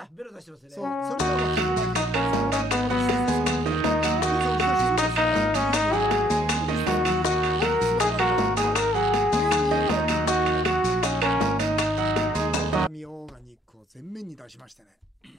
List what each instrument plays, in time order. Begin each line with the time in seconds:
0.83 trombone C#4
1.19 fingered electric bass D#2, grand piano D#3 D#4 D#5, trombone F#4, high bongo, high conga, long guiro, maracas
1.39 high bongo, high conga, high timbale, maracas
1.57 grand piano F#3 F#4 F#5, trombone F#4, high bongo, high conga, high timbale, low timbale, short guiro, claves, maracas
1.76 fingered electric bass A#1, high bongo, high conga, short guiro, maracas
1.95 grand piano D#4 D#5 D#6, trombone D#4, high bongo, high conga, high timbale, long guiro, maracas
2.14 grand piano A#3 A#4 A#5, trombone C#4, high bongo, high conga, high timbale, claves, maracas
2.33 fingered electric bass G#1, high bongo, low bongo, high conga, low timbale, short guiro, maracas
2.52 trombone C#4, grand piano D#4 D#5 D#6, high conga, high timbale, short guiro, maracas
2.71 trombone B3, high bongo, high conga, high timbale, long guiro, claves, maracas
2.90 grand piano F#3 F#4 F#5, trombone B3, high bongo, high conga, maracas
3.09 high bongo, high conga, high timbale, low timbale, short guiro, maracas
3.28 fingered electric bass D#2, grand piano G#3 G#4 G#5, high bongo, high conga, short guiro, maracas
3.46 high bongo, high conga, low conga, high timbale, long guiro, claves, maracas
3.66 grand piano D#3 D#4 D#5, high bongo, high conga, maracas
3.84 fingered electric bass D#2, trombone D#4, high bongo, low bongo, high conga, high timbale, low timbale, short guiro, maracas
4.03 grand piano F#3 F#4 F#5, high conga, high timbale, short guiro, claves, maracas
4.22 grand piano D#3 D#4 D#5, trombone F#4, high bongo, long guiro, maracas
4.41 high bongo, high conga, high timbale, maracas
4.60 grand piano F#3 F#4 F#5, trombone F#4, high bongo, high conga, high timbale, low timbale, short guiro, claves, maracas
4.79 fingered electric bass A#1, high bongo, high conga, short guiro, maracas
4.98 grand piano D#4 D#5 D#6, trombone D#4, high bongo, high conga, high timbale, long guiro, maracas
5.16 grand piano A#3 A#4 A#5, trombone D#4, high bongo, high conga, high timbale, claves, maracas
5.35 fingered electric bass G#1, high bongo, low bongo, high conga, low timbale, short guiro, maracas
5.54 trombone C#4, grand piano D#4 D#5 D#6, high conga, high timbale, short guiro, maracas
5.73 trombone D#4, high bongo, high timbale, long guiro, claves, maracas
5.92 grand piano F#3 F#4 F#5, trombone G#4, high bongo, high conga, maracas
6.11 high bongo, high conga, high timbale, low timbale, short guiro, maracas
6.30 fingered electric bass D#2, grand piano G#3 G#4 G#5, high bongo, high conga, short guiro, maracas
6.49 high bongo, high conga, high timbale, long guiro, claves, maracas
6.68 grand piano D#3 D#4 D#5, high bongo, high conga, maracas
6.86 fingered electric bass D#2, trombone F#4, high bongo, low bongo, low conga, high timbale, low timbale, short guiro, maracas
7.05 grand piano F#3 F#4 F#5, low conga, high timbale, short guiro, claves, maracas
7.24 grand piano D#3 D#4 D#5, trombone F#4, high bongo, high conga, long guiro, maracas
7.43 high bongo, high conga, high timbale, maracas
7.62 grand piano F#3 F#4 F#5, trombone A#4, high bongo, high conga, high timbale, low timbale, short guiro, claves, maracas
7.81 fingered electric bass A#1, high bongo, high conga, short guiro, maracas
8.00 grand piano D#4 D#5 D#6, trombone G#4, high bongo, high conga, high timbale, long guiro, maracas
8.19 grand piano A#3 A#4 A#5, trombone F#4, high bongo, high conga, high timbale, claves, maracas
8.38 fingered electric bass G#1, high bongo, low bongo, high conga, low timbale, short guiro, maracas
8.57 grand piano D#4 D#5 D#6, trombone G#4, high conga, high timbale, short guiro, maracas
8.75 trombone A#4, high bongo, high conga, high timbale, long guiro, claves, maracas
8.94 grand piano F#3 F#4 F#5, trombone G#4, high bongo, high conga, maracas
9.14 high bongo, high conga, high timbale, low timbale, short guiro, maracas
9.32 fingered electric bass D#2, grand piano G#3 G#4 G#5, high bongo, high conga, short guiro, maracas
9.51 high bongo, high conga, low conga, high timbale, long guiro, claves, maracas
9.71 grand piano D#3 D#4 D#5, high bongo, high conga, low conga, maracas
9.89 fingered electric bass D#2, trombone D#4, high bongo, low bongo, high conga, high timbale, low timbale, short guiro, maracas
10.08 grand piano F#3 F#4 F#5, high conga, high timbale, short guiro, claves, maracas
10.27 grand piano D#3 D#4 D#5, trombone F#4, high bongo, high conga, long guiro, maracas
10.46 high bongo, high conga, high timbale, maracas
10.65 grand piano F#3 F#4 F#5, trombone F#4, high bongo, high conga, high timbale, low timbale, short guiro, claves, maracas
10.84 fingered electric bass A#1, high bongo, high conga, short guiro, maracas
11.03 trombone C#4, grand piano D#4 D#5 D#6, high bongo, high conga, high timbale, long guiro, maracas
11.22 grand piano A#3 A#4 A#5, trombone C#4, high bongo, high conga, high timbale, claves, maracas
11.40 fingered electric bass G#1, high bongo, low bongo, high conga, low timbale, short guiro, maracas
11.59 grand piano D#4 D#5 D#6, trombone D#4, high conga, high timbale, short guiro, maracas
11.78 high bongo, high timbale, long guiro, claves, maracas
11.97 grand piano F#3 F#4 F#5, high bongo, high conga, maracas
12.16 high bongo, high conga, high timbale, low timbale, short guiro, maracas
12.35 fingered electric bass D#2, grand piano G#3 G#4 G#5, high bongo, high conga, short guiro, maracas
12.54 high bongo, high conga, low conga, high timbale, long guiro, claves, maracas
12.73 trombone section F#2 F#3, grand piano D#3 D#4 D#5, high bongo, maracas
12.79 high timbale